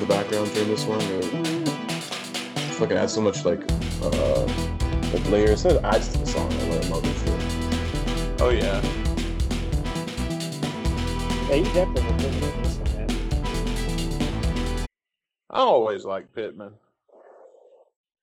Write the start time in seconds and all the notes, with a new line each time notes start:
Already playing: G3 B3 E4 B4
0.00 B3 E4 G4 B4
0.09 E3, snare, closed hi-hat
0.33 closed hi-hat
0.45 closed hi-hat
0.55 snare, closed hi-hat
0.77 D3, closed hi-hat
0.89 B3 E4 G4 B4
0.99 E3, snare, closed hi-hat
1.22 B3 E4 G4 B4, closed hi-hat
1.34 E3
1.44 snare, closed hi-hat
1.56 D3
1.66 D3 B3 E4 G4 B4, closed hi-hat
1.79 A3
1.89 E3, snare, closed hi-hat
2.01 closed hi-hat
2.11 snare
2.24 closed hi-hat
2.34 snare, closed hi-hat
2.56 D3, snare, closed hi-hat
2.68 B3 E4 G4 B4
2.79 E3, swell
3.01 A3
3.13 E4
3.35 D3
3.46 G3
3.58 D4
3.68 E1 E3 G3 B3 E4 B4, kick, closed hi-hat
3.81 snare
3.91 closed hi-hat
4.02 closed hi-hat
4.12 snare, closed hi-hat
4.24 snare
4.35 E1 D3, closed hi-hat
4.47 B3 E4 G4 B4, snare
4.58 E3, closed hi-hat
4.80 E1 B3 E4 G4 B4, kick, closed hi-hat
4.92 E3, kick
5.03 snare, closed hi-hat
5.15 D3, snare
5.25 D3 B3 E4 G4 B4, closed hi-hat
5.37 E1 A3
5.47 E3, kick, closed hi-hat
5.69 kick, closed hi-hat
5.92 snare, closed hi-hat
6.14 E1 D3, kick, closed hi-hat
6.26 B3 E4 G4 B4, snare
6.37 E1 E3, closed hi-hat
6.50 snare
6.59 B3 E4 G4 E5, closed hi-hat
6.71 D1 E3, closed hi-hat
6.82 closed hi-hat
6.94 D3, closed hi-hat
7.04 E1 D3 B3 E4 G4 B4, snare, closed hi-hat
7.16 A1 A3 B3 E4 G4 B4
7.27 E1 E3, kick, closed hi-hat
7.39 snare
7.50 closed hi-hat
7.62 closed hi-hat
7.72 snare, closed hi-hat
7.84 snare
7.94 E1 D3, closed hi-hat
8.06 B3 E4 G4 B4, snare
8.16 E3, closed hi-hat
8.38 E1 B3 E4 G4 B4, kick, closed hi-hat
8.50 E3, kick
8.61 snare, closed hi-hat
8.73 D3, snare
8.83 D3 B3 E4 G4 B4, snare, closed hi-hat
8.95 E1 A3
9.05 E3, kick, closed hi-hat
9.17 snare, closed hi-hat
9.40 kick, closed hi-hat
9.51 snare, closed hi-hat
9.72 E1 D3, kick, closed hi-hat
9.84 B3 E4 G4 B4, snare
9.95 E3, closed hi-hat
10.07 snare
10.17 B1 B3 E4 G4 E5, closed hi-hat
10.30 E3, closed hi-hat
10.40 closed hi-hat
10.52 D3, closed hi-hat
10.62 D3 B3 E4 G4 B4, snare, closed hi-hat
10.74 A3 B3 E4 G4 B4
10.85 E1 E3 A4, kick, closed hi-hat
10.97 snare
11.07 closed hi-hat
11.19 closed hi-hat
11.30 snare, closed hi-hat
11.41 snare
11.52 E1 D3, closed hi-hat
11.63 B3 E4 G4 B4, snare
11.74 E3, closed hi-hat
11.96 E1 B3 E4 G4 B4, kick, closed hi-hat
12.09 E3, kick
12.19 snare, closed hi-hat
12.31 D3, snare
12.41 D3 B3 E4 G4 B4, closed hi-hat
12.54 E1 A3
12.64 E3, kick, closed hi-hat
12.86 kick, closed hi-hat
13.09 snare, closed hi-hat
13.31 E1 D3, kick, closed hi-hat
13.43 B3 E4 G4 B4, snare
13.54 E1 E3, closed hi-hat
13.66 snare
13.76 B3 E4 G4 E5, closed hi-hat
13.88 D1 E3, closed hi-hat
13.98 closed hi-hat
14.11 D3, closed hi-hat
14.20 E1 D3 B3 E4 G4 B4, snare, closed hi-hat
14.33 A1 A3 B3 E4 G4 B4
14.43 E1 E3, kick, closed hi-hat
14.55 snare
14.66 closed hi-hat
14.77 closed hi-hat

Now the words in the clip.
the background during this one. You're like, fucking adds so much like uh like layers. It adds to the song. I, like, love this shit. Oh yeah, yeah, you definitely hear Pitman in this one, man. I always like Pitman.